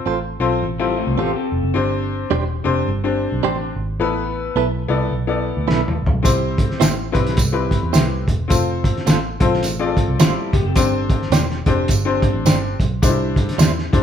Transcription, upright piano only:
0.40 0.63 C4 medium
0.40 0.62 F4 medium
0.40 0.63 A4 medium
0.40 0.63 C5 medium
0.79 1.47 C4 medium
0.79 1.47 F4 medium
0.79 1.47 A4 medium
0.79 1.47 C5 medium
1.74 2.30 C4 medium
1.74 2.31 D4 medium
1.74 2.31 G4 medium
1.74 2.31 C5 loud
2.64 2.87 C4 medium
2.64 2.87 D4 medium
2.64 2.87 G4 medium
2.64 2.88 C5 loud
3.04 3.71 C4 medium
3.04 3.71 D4 medium
3.04 3.72 G4 medium
3.04 3.72 C5 medium
4.00 4.56 B3 medium
4.00 4.56 E4 medium
4.00 4.56 A4 medium
4.00 4.56 B4 loud
4.88 5.12 B3 medium
4.88 5.12 E4 medium
4.88 5.12 A4 medium
4.88 5.12 D5 medium
5.27 5.96 B3 medium
5.27 5.96 E4 medium
5.27 5.96 A4 medium
5.27 5.96 D5 medium
6.23 6.80 C4 medium
6.23 6.81 E4 medium
6.23 6.81 G4 medium
6.23 6.81 C5 loud
7.12 7.36 C4 medium
7.12 7.36 E4 medium
7.12 7.37 G4 medium
7.12 7.37 B4 loud
7.52 8.21 C4 medium
7.52 8.21 E4 medium
7.52 8.21 G4 medium
7.52 8.22 B4 medium
8.48 9.06 C4 medium
8.48 9.06 F4 medium
8.48 9.06 A4 medium
8.48 9.06 C5 medium
9.40 9.63 C4 medium
9.40 9.63 F4 medium
9.40 9.63 A4 medium
9.40 9.64 C5 loud
9.79 10.47 C4 medium
9.79 10.48 F4 medium
9.79 9.88 G#4 medium
9.79 10.48 D5 medium
9.86 10.51 A4 medium
10.76 11.32 C4 medium
10.76 11.32 D4 medium
10.76 11.33 G4 medium
10.76 11.33 C5 medium
11.66 11.89 C4 medium
11.66 11.89 D4 medium
11.66 11.90 G4 medium
11.66 11.90 C5 loud
12.05 12.73 C4 medium
12.05 12.73 D4 medium
12.05 12.74 G4 medium
12.05 12.74 C5 medium
13.02 13.59 D4 medium
13.02 13.10 D#4 medium
13.02 13.59 G4 medium
13.02 13.59 C5 loud
13.09 13.62 E4 medium
13.93 14.03 D4 medium
13.93 14.03 E4 medium
13.93 14.03 G4 medium
13.93 14.03 C5 medium

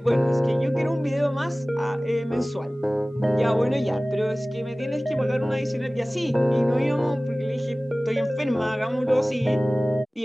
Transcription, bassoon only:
0.10 0.66 A#2 loud
0.74 0.86 A#2 medium
2.30 2.42 F2 medium
2.83 3.05 G#2 medium
3.22 3.77 G#2 medium
3.86 3.98 G2 medium
5.42 5.54 G#2 medium
6.33 6.89 A#2 medium
6.98 7.10 A#2 medium
8.54 8.66 F2 medium
9.07 9.28 G#2 medium
9.45 10.01 G#2 medium

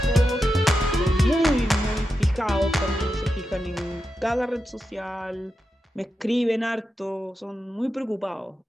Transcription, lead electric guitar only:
0.00 0.16 C#5 loud
0.16 0.43 B4 loud
0.42 0.67 A4 medium
0.68 0.92 G#4 medium
0.94 1.42 F#4 medium
2.49 2.76 E4 medium
2.75 3.00 G#4 medium
3.01 3.27 A4 medium
3.27 3.80 C#5 loud
3.79 4.29 E5 loud
4.30 5.81 E5 medium

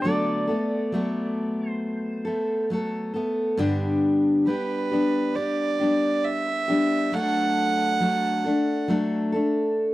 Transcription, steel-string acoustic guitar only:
0.04 0.48 D3 medium
0.04 0.49 F#3 medium
0.04 0.49 A3 medium
0.04 0.48 B3 medium
0.04 0.46 A4 medium
0.47 0.92 A3 soft
0.47 0.93 B3 soft
0.47 0.92 A4 soft
0.92 2.25 F#3 soft
0.92 2.26 A3 medium
0.92 2.26 B3 medium
0.92 2.24 A4 medium
2.25 2.70 A3 soft
2.25 2.70 B3 soft
2.25 2.69 A4 soft
2.70 3.14 F#3 medium
2.70 3.15 A3 medium
2.70 3.15 B3 medium
2.70 3.12 A4 medium
3.14 3.59 A3 soft
3.14 3.58 B3 soft
3.14 3.58 A4 soft
3.57 4.46 G2 medium
3.57 4.47 D3 medium
3.57 4.46 G3 medium
3.57 4.47 B3 medium
3.57 4.49 D4 medium
3.57 4.48 G4 medium
4.47 4.91 G3 medium
4.47 4.92 B3 medium
4.47 4.92 D4 medium
4.47 4.90 G4 medium
4.91 5.34 G3 soft
4.91 5.35 B3 soft
4.91 5.36 D4 soft
4.91 5.35 G4 soft
5.35 5.79 G3 medium
5.35 5.80 B3 medium
5.35 5.80 D4 medium
5.35 5.78 G4 medium
5.80 6.70 G3 soft
5.80 6.69 B3 soft
5.80 6.69 D4 soft
5.80 6.67 G4 soft
6.68 7.12 G3 soft
6.68 7.13 B3 soft
6.68 7.12 D4 medium
6.68 7.12 G4 soft
7.12 7.99 F#3 medium
7.12 8.00 A3 medium
7.12 8.02 D4 medium
7.12 8.02 A4 medium
8.00 8.45 F#3 medium
8.00 8.45 A3 medium
8.00 8.45 D4 medium
8.00 8.43 A4 medium
8.44 8.88 A3 soft
8.44 8.89 D4 medium
8.44 8.89 A4 medium
8.88 9.33 F#3 medium
8.88 9.34 A3 medium
8.88 9.33 D4 medium
8.88 9.31 A4 medium
9.32 9.93 A3 soft
9.32 9.93 D4 soft
9.32 9.93 A4 medium

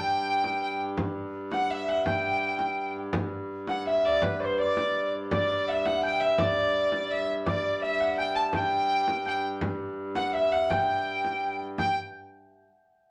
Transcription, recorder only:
0.00 0.81 G5 loud
1.53 1.73 F#5 medium
1.71 2.07 E5 medium
2.08 2.93 G5 medium
3.69 3.85 F#5 medium
3.87 4.03 E5 medium
4.06 4.24 D5 medium
4.22 4.41 B4 medium
4.40 4.45 D5 medium
4.44 4.60 C5 medium
4.58 5.12 D5 loud
5.31 5.64 D5 medium
5.67 5.73 F#5 loud
5.72 5.87 E5 loud
5.86 6.03 F#5 loud
6.04 6.20 G5 medium
6.24 6.39 E5 medium
6.41 7.26 D5 loud
7.49 7.84 D5 loud
7.82 8.02 E5 loud
8.00 8.20 F#5 loud
8.18 8.38 G5 medium
8.36 8.54 A5 loud
8.54 9.40 G5 loud
10.15 10.35 F#5 medium
10.33 10.50 E5 medium
10.51 10.57 F#5 medium
10.69 11.55 G5 loud
11.78 11.95 G5 medium

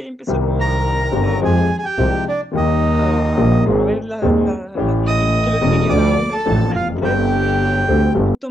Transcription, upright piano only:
0.27 1.10 C2 medium
0.27 1.10 C3 medium
0.27 1.09 D#3 medium
0.27 1.10 G3 medium
0.27 1.10 C4 soft
0.27 1.11 G4 medium
1.12 1.37 G1 medium
1.12 1.37 G2 medium
1.12 1.37 D#3 soft
1.12 1.37 G3 soft
1.12 1.37 C4 soft
1.12 1.38 G4 medium
1.42 1.66 F2 medium
1.42 1.66 F3 medium
1.42 1.66 G#3 medium
1.42 1.66 C4 medium
1.42 1.66 G4 medium
1.98 2.22 C2 medium
1.98 2.22 C3 medium
1.98 2.22 F3 medium
1.98 2.23 G#3 soft
1.98 2.23 C4 soft
1.98 2.23 G4 medium
2.51 3.34 D#2 medium
2.51 2.53 D#3 medium
2.51 3.35 D#3 medium
2.51 3.34 G3 medium
2.51 3.35 A#3 medium
2.55 3.35 G4 medium
3.37 3.62 A#1 medium
3.37 3.62 A#2 medium
3.37 3.62 D#3 medium
3.37 3.62 G3 soft
3.37 3.62 A#3 medium
3.37 3.62 G4 medium
3.66 3.90 G#1 medium
3.66 3.90 G#2 medium
3.66 3.90 D#3 medium
3.66 3.90 G#3 medium
3.66 3.90 C4 medium
3.66 3.90 G#4 medium
4.22 4.46 D#1 medium
4.22 4.46 D#2 medium
4.22 4.46 D#3 medium
4.22 4.46 G#3 medium
4.22 4.46 C4 medium
4.22 4.46 G#4 medium
4.75 5.58 A1 medium
4.75 5.58 A2 medium
4.75 5.57 E3 medium
4.75 5.57 A3 medium
4.75 5.58 C#4 medium
4.79 5.59 G4 medium
5.61 5.86 E1 medium
5.61 5.85 E2 medium
5.61 5.86 E3 medium
5.61 5.86 A3 medium
5.61 5.86 C#4 medium
5.61 5.86 G4 medium
5.89 6.13 D2 medium
5.89 6.14 D3 medium
5.89 6.14 F3 medium
5.89 6.14 A3 medium
5.89 6.14 D4 medium
5.89 6.14 A4 medium
6.46 6.70 A1 medium
6.46 6.70 A2 medium
6.46 6.70 F3 medium
6.46 6.70 A3 medium
6.46 6.70 D4 soft
6.46 6.70 A4 medium
6.81 6.88 E2 soft
6.89 6.96 F2 soft
6.95 7.03 F#2 medium
7.00 7.84 G1 medium
7.00 7.83 G2 medium
7.00 7.83 D3 medium
7.00 7.83 G3 medium
7.00 7.84 C4 medium
7.00 7.85 G4 medium
7.88 8.12 D2 medium
7.88 8.12 D3 medium
7.88 8.12 G3 soft
7.88 8.12 C4 soft
7.88 8.12 G4 medium
8.14 8.35 G1 medium
8.14 8.35 G2 medium
8.14 8.35 D3 medium
8.14 8.35 G3 medium
8.14 8.35 B3 soft
8.14 8.35 G4 medium

